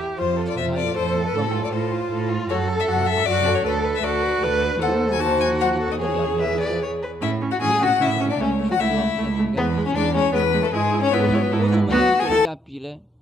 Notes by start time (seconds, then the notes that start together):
Already playing: G4
0.17 F2 F4 C5
0.37 A4
0.48 D5
0.56 F2 C5 E5
0.76 A4 D5
0.95 F2 A4 C5
1.14 A4
1.26 B4
1.35 A2 A4
1.53 F4
1.64 D5
1.72 A2 F4 A4 C5
1.92 F4
2.10 A2 A4
2.29 F4
2.49 F#2 F#4 A4 C#5
2.69 A4
2.80 E5
2.88 F#2 F#4 F#5
3.06 A4 E5
3.26 F#2 F#4 D5
3.46 A4
3.55 C#5
3.64 D2 A4 B4
3.85 B4
3.95 E5
4.03 D2 F#4 A4 D5
4.23 B4
4.41 D2 A4 B4
4.63 B4
4.81 D#2 A4 C5 F#5
5.12 G#5
5.20 F#4 C5 A5
5.40 G#5
5.60 C5 F#5
5.79 A4
5.92 D#5
5.99 E2 G#4 C#5
6.41 B4 E5
6.60 D5
6.83 C#5
7.03 B4
7.21 A2 C#4 E4 E5
7.41 C#4
7.51 F#4 F#5
7.61 A2 C#4 G#4 G#5
7.81 C#4 F#4 F#5
8.00 A2 C#4 E4 E5
8.20 C#4
8.30 D4 D5
8.39 C#2 A3 C#4 C#5
8.59 A3
8.71 F#4 F#5
8.79 C#2 A3 E4 E5
8.98 A3
9.18 C#2 A3
9.39 A3
9.57 E2 G#3 B3 B4
9.77 G#3
9.86 C#4 C#5
9.95 E2 G#3 D4 D5
10.14 G#3 C#4 C#5
10.32 E2 G#3 B3 B4
10.53 G#3
10.62 A3 A4
10.73 G#2 G#3 E4 G#4
10.93 E4
11.02 C#4 C#5
11.12 G#2 B3 E4 B4
11.33 E4 C#5
11.42 B4
11.51 G#2 E4 A4
11.62 B4
11.72 E4
11.89 D2 B3 F#4 F#5
12.19 G#4 G#5
12.27 D2 E4 A4 A5